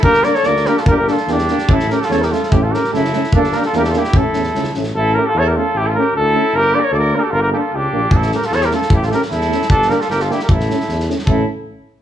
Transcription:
0.02 tuba G1, euphonium A#3 D4, trumpet G4, flugelhorn A#4, kick
0.14 snare
0.23 euphonium A#3 D4, trumpet A#4, flugelhorn D5, snare
0.35 trumpet A4, flugelhorn C#5, snare
0.43 tuba D2, euphonium A#3 D4, flugelhorn D5, snare
0.48 trumpet A#4
0.56 snare
0.65 euphonium A#3 D4, trumpet G4, flugelhorn A#4, snare
0.77 trumpet F4, flugelhorn A4, snare
0.86 tuba G1, euphonium A#3 D4, flugelhorn A#4, kick
0.90 trumpet G4
0.97 flugelhorn A#4
1.01 trumpet G4
1.07 euphonium A#3 D4, flugelhorn A4, snare
1.13 trumpet F4
1.17 snare
1.27 tuba E2, euphonium A#3 D4, flugelhorn G4, snare
1.32 trumpet D4
1.38 snare
1.48 euphonium A#3 D4, snare
1.58 snare
1.68 tuba A1, euphonium A3 C#4, flugelhorn A4, kick
1.74 trumpet E4
1.79 snare
1.89 euphonium A3 C#4, trumpet G4, flugelhorn A#4, snare
2.00 flugelhorn A4, snare
2.05 euphonium A3, trumpet F4
2.09 tuba E2, euphonium C#4, flugelhorn C#5, snare
2.13 trumpet A4
2.21 trumpet G4, flugelhorn A#4, snare
2.31 euphonium A3 C#4, trumpet F4, flugelhorn A4, snare
2.43 snare
2.49 tuba A1, euphonium A3 C#4, trumpet E4, flugelhorn G4, kick
2.62 trumpet F4, flugelhorn A4
2.70 euphonium A3 C#4, trumpet G4, snare
2.74 flugelhorn A#4
2.84 snare
2.92 tuba F#1, euphonium A3 C#4, trumpet E4, flugelhorn A4, snare
3.04 snare
3.12 euphonium A3 C#4, snare
3.24 snare
3.32 tuba G1, euphonium A#3 D4, trumpet D4, flugelhorn A4, kick
3.44 snare
3.52 euphonium A#3, flugelhorn A#4, snare
3.57 euphonium D4, trumpet G4
3.63 trumpet F4, flugelhorn A4, snare
3.73 tuba E2, euphonium A#3 D4, flugelhorn A#4, snare
3.78 trumpet G4
3.84 flugelhorn A4, snare
3.90 euphonium D4, trumpet F4, snare
3.94 euphonium A#3, trumpet E4, flugelhorn G4
4.04 snare
4.13 tuba A1, euphonium A3 C#4, trumpet E4, flugelhorn A4, kick
4.33 tuba E2, euphonium A3 C#4, snare
4.43 snare
4.55 tuba C#2, euphonium A3 C#4, snare
4.63 snare
4.74 tuba A1, euphonium A3 C#4, snare
4.83 snare
4.95 tuba A1, trumpet E4, flugelhorn A4
5.14 euphonium A3 C#4, flugelhorn A#4
5.19 trumpet G4
5.26 trumpet F4, flugelhorn A4
5.34 tuba E2, trumpet A4
5.39 flugelhorn C#5
5.46 trumpet G4, flugelhorn A#4
5.56 euphonium A3 C#4, trumpet F4, flugelhorn A4
5.74 tuba A1, flugelhorn G4
5.81 trumpet E4
5.86 trumpet F4, flugelhorn A4
5.94 euphonium A3 C#4, flugelhorn A#4
5.99 trumpet G4
6.14 tuba D2, flugelhorn A4
6.21 trumpet E4
6.33 euphonium A3 C#4
6.53 tuba G1, flugelhorn A#4
6.58 trumpet G4
6.73 euphonium A#3 D4, flugelhorn D5
6.80 trumpet A#4
6.84 flugelhorn C#5
6.91 tuba D2, trumpet A4, flugelhorn D5
6.99 trumpet A#4
7.13 euphonium A#3 D4, flugelhorn A#4
7.20 trumpet G4, flugelhorn A4
7.31 tuba G1, trumpet F4, flugelhorn A#4
7.40 trumpet G4, flugelhorn A#4
7.52 euphonium A#3 D4, trumpet G4, flugelhorn A4
7.59 trumpet F4
7.73 tuba C#2, trumpet D4, flugelhorn G4
7.91 tuba A#1, euphonium A#3 D4
8.10 tuba A1, flugelhorn A4, kick
8.17 trumpet E4
8.22 snare
8.32 euphonium A3 C#4, trumpet G4, flugelhorn A#4, snare
8.42 trumpet F4, flugelhorn A4, snare
8.50 tuba E2, trumpet A4, snare
8.55 flugelhorn C#5
8.61 trumpet G4, snare
8.65 flugelhorn A#4
8.70 euphonium A3 C#4, trumpet F4, snare
8.75 flugelhorn A4
8.82 snare
8.89 tuba A1, trumpet E4, kick
8.95 flugelhorn G4
9.02 trumpet F4, snare
9.06 euphonium A3, flugelhorn A4
9.11 euphonium C#4, trumpet G4, flugelhorn A#4, snare
9.22 snare
9.30 tuba E2, trumpet E4, flugelhorn A4, snare
9.41 snare
9.48 euphonium A3, snare
9.52 euphonium C#4
9.62 snare
9.70 tuba G1, trumpet D4, flugelhorn A4, kick
9.82 snare
9.88 euphonium A#3 D4, trumpet G4, flugelhorn A#4, snare
10.00 trumpet F4, flugelhorn A4, snare
10.09 tuba G1, trumpet G4, flugelhorn A#4, snare
10.20 trumpet F4, flugelhorn A4, snare
10.29 euphonium A#3 D4, trumpet E4, flugelhorn G4, snare
10.39 flugelhorn A#4, snare
10.43 trumpet G4
10.49 tuba A1, trumpet E4, flugelhorn A4, kick
10.60 snare
10.69 euphonium A3 C#4, snare
10.80 snare
10.88 tuba E2, snare
11.00 snare
11.08 euphonium A3 C#4, snare
11.19 snare
11.25 tuba A1, euphonium A3 C#4, trumpet E4, flugelhorn A4, kick

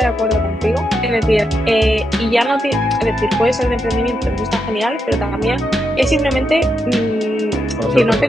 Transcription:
Already playing: synth keys D#4 E4 G#4 B4
0.00 clean electric guitar B3 E4 G#4, soft synth lead E5, kick, snare, closed hi-hat
0.19 closed hi-hat
0.30 analog synth bass E2, clean electric guitar E3 C#4 F#4 G#4, synth keys C#4 F#4 G#4 B4, kick, closed hi-hat
0.61 analog synth bass E2, clean electric guitar C#4 F#4 G#4, soft synth lead G#5, closed hi-hat
0.77 closed hi-hat
0.91 analog synth bass B1, clean electric guitar E3 C#4 F#4 G#4, soft synth lead F#5, snare, closed hi-hat
1.22 analog synth bass D#2, clean electric guitar C#4 F#4 G#4, soft synth lead E5, kick, closed hi-hat
1.39 closed hi-hat
1.51 synth keys C#4 F#4 G#4 B4, clean electric guitar C#4 F#4, kick, closed hi-hat
1.55 clean electric guitar G#4
1.69 closed hi-hat
1.81 analog synth bass C#2, clean electric guitar C#4 F#4 G#4, kick, closed hi-hat
1.98 closed hi-hat
2.12 clean electric guitar E3 C#4 F#4 G#4, snare, closed hi-hat
2.41 clean electric guitar C#4 F#4 G#4, closed hi-hat
2.45 soft synth lead G#5
2.59 closed hi-hat
2.70 analog synth bass A1, clean electric guitar A3 C4 E4 B4, synth keys C4 E4 A4 B4, soft synth lead G#5, closed hi-hat
3.01 analog synth bass A1, clean electric guitar C4 E4 B4, soft synth lead A5, closed hi-hat
3.18 closed hi-hat
3.31 analog synth bass E1, clean electric guitar A3 C4 E4 B4, soft synth lead G#5, snare, closed hi-hat
3.60 analog synth bass G#1, clean electric guitar C4 E4 B4, soft synth lead F#5, kick, closed hi-hat
3.79 closed hi-hat
3.90 clean electric guitar A3 C4 E4 B4, synth keys C4 E4 A4 C5, kick, closed hi-hat
4.08 closed hi-hat
4.21 analog synth bass F#1, clean electric guitar C4 E4 B4, kick, closed hi-hat
4.38 closed hi-hat
4.51 clean electric guitar A3 C4 E4 B4, snare, closed hi-hat
4.81 clean electric guitar C4 E4 B4, closed hi-hat
4.99 closed hi-hat
5.10 analog synth bass B1, clean electric guitar B2 A3 D#4 F#4, synth keys C#4 D#4 F#4 A4, kick, closed hi-hat
5.41 analog synth bass B1, clean electric guitar A3 D#4 F#4, closed hi-hat
5.45 soft synth lead B4
5.58 soft synth lead D#5, closed hi-hat
5.72 analog synth bass F#1, clean electric guitar B2 A3 D#4 F#4, snare, closed hi-hat
6.01 analog synth bass A1, clean electric guitar A3 D#4 F#4, soft synth lead C#5, kick, closed hi-hat
6.19 closed hi-hat
6.31 clean electric guitar B2 A3 D#4 F#4, synth keys C#4 D#4 F#4 G#4, soft synth lead D#5, kick, closed hi-hat
6.40 synth keys A4
6.49 closed hi-hat
6.62 analog synth bass G#1, clean electric guitar A3 D#4 F#4, kick, closed hi-hat
6.78 closed hi-hat
6.92 clean electric guitar B2 A3 D#4 F#4, snare, closed hi-hat
7.21 clean electric guitar D#4 F#4, closed hi-hat
7.26 clean electric guitar A3
7.39 closed hi-hat
7.51 analog synth bass C#2, clean electric guitar C#3 G#3 B3, synth keys B3 D#4 E4 F#4, closed hi-hat
7.55 clean electric guitar E4
7.60 synth keys G#4
7.68 closed hi-hat
7.82 analog synth bass C#2, clean electric guitar G#3 B3 E4, soft synth lead B4, closed hi-hat
7.98 soft synth lead D#5, closed hi-hat
8.12 analog synth bass G#1, clean electric guitar C#3 G#3 B3 E4, soft synth lead C#5, snare, closed hi-hat

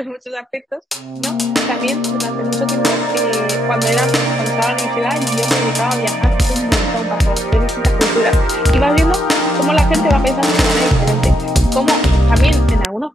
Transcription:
0.91 analog synth pad C3, closed hi-hat
1.13 analog synth pad A#3
1.24 closed hi-hat
1.40 closed hi-hat
1.47 analog synth pad D5
1.56 snare
1.88 closed hi-hat
1.99 analog synth pad D#4
2.04 closed hi-hat
2.20 closed hi-hat
2.53 closed hi-hat
2.69 closed hi-hat
2.85 snare, closed hi-hat
3.17 closed hi-hat
3.33 closed hi-hat
3.49 closed hi-hat
3.82 closed hi-hat
3.87 closed hi-hat
3.92 closed hi-hat
3.98 closed hi-hat
4.03 closed hi-hat
4.09 closed hi-hat
4.14 snare
4.46 closed hi-hat
4.62 closed hi-hat
4.78 closed hi-hat
5.11 closed hi-hat
5.16 closed hi-hat
5.22 closed hi-hat
5.27 closed hi-hat
5.32 closed hi-hat
5.38 closed hi-hat
5.43 closed hi-hat
5.48 snare, closed hi-hat
5.75 closed hi-hat
5.91 closed hi-hat
6.07 analog synth pad F3, closed hi-hat
6.24 kick
6.40 kick, closed hi-hat
6.42 closed hi-hat
6.44 closed hi-hat
6.47 closed hi-hat
6.49 closed hi-hat
6.51 closed hi-hat
6.54 closed hi-hat
6.56 closed hi-hat
6.72 kick, snare
7.02 analog synth pad A#4
7.20 analog synth pad G4, kick, closed hi-hat
7.37 closed hi-hat
7.53 kick
7.69 closed hi-hat
7.85 kick, closed hi-hat
8.01 snare, closed hi-hat
8.33 kick, closed hi-hat
8.49 closed hi-hat
8.65 kick, closed hi-hat
8.69 kick
8.73 kick
8.78 kick
8.98 kick, closed hi-hat
9.14 closed hi-hat
9.30 snare
9.62 closed hi-hat
9.78 kick, closed hi-hat
9.95 closed hi-hat, high tom
10.11 kick, high tom
10.27 closed hi-hat
10.43 snare, closed hi-hat
10.48 snare
10.54 snare
10.59 kick, snare, closed hi-hat
10.64 snare
10.70 snare
10.75 snare
10.81 snare
10.86 snare
10.91 kick, mid tom
11.08 closed hi-hat, mid tom
11.23 acid bass C2, analog synth pad C3, kick, closed hi-hat
11.40 analog synth pad A#3, closed hi-hat
11.48 closed hi-hat
11.56 acid bass C2, kick, closed hi-hat
11.64 closed hi-hat
11.72 closed hi-hat
11.88 analog synth pad D5, snare, closed hi-hat
12.04 acid bass C2, finger snap, kick, closed hi-hat
12.36 kick, closed hi-hat
12.40 kick
12.44 kick
12.48 kick
12.53 closed hi-hat
12.69 kick, closed hi-hat

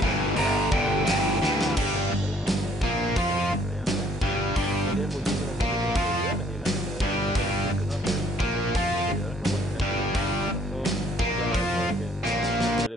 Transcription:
0.02 fingered electric bass G1, overdriven electric guitar G2 E3, kick
0.36 fingered electric bass G1, overdriven electric guitar G2 D3, electric slide guitar A#5, open hi-hat
0.71 fingered electric bass G1, overdriven electric guitar G2 D3, electric slide guitar G5, kick
1.05 fingered electric bass G1, overdriven electric guitar G2 E3, snare, open hi-hat
1.42 fingered electric bass D2, overdriven electric guitar G2 E3, snare
1.61 snare
1.77 fingered electric bass G1, overdriven electric guitar G2 G3, kick, crash
2.12 fingered electric bass G1, overdriven electric guitar G2
2.46 fingered electric bass G1, overdriven electric guitar G2, snare, open hi-hat
2.81 fingered electric bass A#1, overdriven electric guitar A#2 A#3, kick
3.16 fingered electric bass F2, overdriven electric guitar F3 F4, kick, open hi-hat
3.50 fingered electric bass G1, overdriven electric guitar G2
3.86 fingered electric bass G1, overdriven electric guitar G2, snare, open hi-hat
4.21 fingered electric bass G1, overdriven electric guitar G2 G3, kick
4.56 fingered electric bass G1, overdriven electric guitar G2 G3, kick, open hi-hat
4.91 fingered electric bass G1, overdriven electric guitar G2
5.09 snare
5.25 fingered electric bass G1, overdriven electric guitar G2, snare, open hi-hat
5.60 fingered electric bass A#1, overdriven electric guitar A#2 A#3, kick
5.95 fingered electric bass F2, overdriven electric guitar F3 F4, kick, open hi-hat
6.31 fingered electric bass G1, overdriven electric guitar G2
6.65 fingered electric bass G1, overdriven electric guitar G2, snare, open hi-hat
7.00 fingered electric bass G1, overdriven electric guitar G2 G3, kick
7.35 fingered electric bass G1, overdriven electric guitar G2 G3, kick, open hi-hat
7.70 fingered electric bass G1, overdriven electric guitar G2
7.89 snare
8.04 fingered electric bass G1, overdriven electric guitar G2, snare, open hi-hat
8.39 fingered electric bass A#1, overdriven electric guitar A#2 A#3, kick
8.75 fingered electric bass F2, overdriven electric guitar F3 F4, kick, open hi-hat
9.10 fingered electric bass G1, overdriven electric guitar G2
9.45 fingered electric bass G1, overdriven electric guitar G2, snare, open hi-hat
9.80 fingered electric bass G1, overdriven electric guitar G2 G3, kick
10.15 fingered electric bass G1, overdriven electric guitar G2 G3, kick, open hi-hat
10.49 fingered electric bass G1, overdriven electric guitar G2
10.85 fingered electric bass G1, overdriven electric guitar G2, snare, open hi-hat
11.19 fingered electric bass A#1, overdriven electric guitar A#2 A#3, kick
11.53 fingered electric bass F2, overdriven electric guitar F3 F4, kick, open hi-hat
11.89 fingered electric bass G1, overdriven electric guitar G2
12.24 fingered electric bass A#1, overdriven electric guitar A#2 A#3, snare
12.43 snare
12.61 snare
12.78 snare

